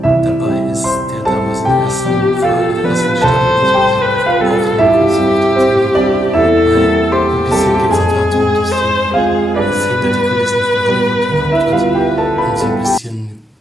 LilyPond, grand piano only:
<<
  \new Staff \with { instrumentName = "Grand piano" } { \time 4/4 \key c \major \tempo 4 = 75 <e' e''>4 <c'' c'''>8 <a' a''>8 <g' g''>4 <f' f''>4 | \tuplet 3/2 { <a' a''>4 <g' g''>8~ <g' g''>8 <f' f''>4 } <e' e''>4 <c' c''>8 <d' d''>8 | <e' e''>4 <c'' c'''>8 <a' a''>8 <aes' aes''>4. <f' f''>8 | <d' d''>2~ <d' d''>16 <e' e''>16 <f' f''>16 <g' g''>16 <a' a''>16 <b' b''>16 <a' a''>16 <g' g''>16 | }
  \new Staff \with { instrumentName = "Grand piano" } { \clef bass \time 4/4 \key c \major c,8 <g c'>4 <g c'>8 c,8 <f b d'>4 <f b d'>8 | c,8 <g c'>4 <g c'>8 g,8 <g c'>4 <g c'>8 | e,8 <g bes c'>4 <g bes c'>8 f,8 <aes c'>4 <aes c'>8 | g,8 <g b>4 <g b>8 d,8 <g b>4 <g b>8 | }
>>